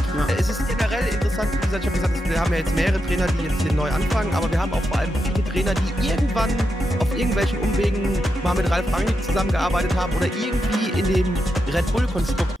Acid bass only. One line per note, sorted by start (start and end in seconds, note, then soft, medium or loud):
0.08 0.12 F#3 medium
0.18 0.20 G#3 medium
0.28 0.32 C#4 medium
0.39 0.43 F#3 medium
0.49 0.52 G#3 medium
0.59 0.63 C#4 medium
0.70 0.74 F#3 medium
0.80 0.83 G#3 medium
0.91 0.94 C#4 medium
1.01 1.05 F#3 medium
1.11 1.14 G#3 medium
1.22 1.26 C#4 medium
1.32 1.36 F#3 medium
1.42 1.45 G#3 medium
1.53 1.57 C#4 medium
1.63 1.67 F#3 medium
1.73 1.76 G#3 medium
1.84 1.88 C#4 medium
1.94 1.98 F#3 medium
2.04 2.07 G#3 medium
2.15 2.19 C#4 medium
2.25 2.29 F#3 medium
2.35 2.38 G#3 medium
2.46 2.50 C#4 medium
2.56 2.60 F#3 medium
2.66 2.69 G#3 medium
2.77 2.81 C#4 medium
2.87 2.91 F#3 medium
2.97 3.00 G#3 medium
3.08 3.12 C#4 medium
3.18 3.22 F#3 medium
3.29 3.31 G#3 medium
3.39 3.43 C#4 medium
3.49 3.53 F#3 medium
3.60 3.62 G#3 medium
3.70 3.74 C#4 medium
3.80 3.84 F#3 medium
4.01 4.07 F#3 medium
4.11 4.33 E3 medium
4.32 4.36 A3 medium
4.42 4.46 A3 loud
4.53 4.55 G#3 medium
4.63 4.67 C#4 medium
4.73 4.77 F#3 medium
4.84 4.86 G#3 medium
4.94 4.98 C#4 medium
5.04 5.08 F#3 medium
5.15 5.17 G#3 medium
5.25 5.29 C#4 medium
5.35 5.39 F#3 medium
5.46 5.48 G#3 medium
5.56 5.60 C#4 medium
5.66 5.70 F#3 medium
5.77 5.79 G#3 medium
5.87 5.91 C#4 medium
5.97 6.01 F#3 medium
6.08 6.10 G#3 medium
6.18 6.22 C#4 medium
6.29 6.32 F#3 medium
6.39 6.41 G#3 medium
6.49 6.53 C#4 medium
6.60 6.63 F#3 medium
6.70 6.72 G#3 medium
6.80 6.84 C#4 medium
6.91 6.94 F#3 medium
7.01 7.03 G#3 medium
7.11 7.15 C#4 medium
7.22 7.26 F#3 medium
7.32 7.34 G#3 medium
7.42 7.46 C#4 medium
7.53 7.57 F#3 medium
7.63 7.65 G#3 medium
7.73 7.77 C#4 medium
7.84 7.88 F#3 medium
7.94 7.96 G#3 medium
8.04 8.08 C#4 medium
8.15 8.19 F#3 medium
8.25 8.27 G#3 medium
8.35 8.39 C#4 medium
8.46 8.50 F#3 medium
8.56 8.58 G#3 medium
8.66 8.70 C#4 medium
8.77 8.81 F#3 medium
8.87 8.89 G#3 medium
8.97 9.01 C#4 medium
9.08 9.12 F#3 medium
9.18 9.20 G#3 medium
9.28 9.32 C#4 medium
9.39 9.43 F#3 medium
9.49 9.52 G#3 medium
9.60 9.63 C#4 medium
9.70 9.74 F#3 medium
9.80 9.83 G#3 medium
9.91 9.94 C#4 medium
10.01 10.05 F#3 medium
10.11 10.14 G#3 medium
10.22 10.26 C#4 medium
10.32 10.36 F#3 medium
10.42 10.45 G#3 medium
10.63 10.67 A3 medium
10.73 10.85 G#3 medium
10.84 10.86 F#3 medium
10.94 10.98 F#3 medium
11.04 11.10 F#4 medium
11.15 11.19 F#3 medium
11.25 11.27 G#3 medium
11.35 11.39 C#4 medium
11.46 11.50 F#3 medium
11.56 11.58 G#3 medium
11.66 11.70 C#4 medium
11.77 11.81 F#3 medium
11.87 11.89 G#3 medium
11.97 12.01 C#4 medium
12.08 12.12 F#3 medium
12.18 12.21 G#3 medium
12.29 12.32 C#4 medium
12.39 12.43 F#3 medium
12.49 12.52 G#3 medium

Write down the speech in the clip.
Ja. Äh, es ist generell interessant, wie gesagt, ich habe gesagt, es- wir haben ja jetzt mehrere Trainer, die jetzt hier neu anfangen, aber wir haben auch vor allem viele Trainer, die irgendwann auf irgendwelchen Umwegen mal mit Ralf Rangnick zusammengearbeitet haben oder irgendwie in dem Red Bull-Konstrukt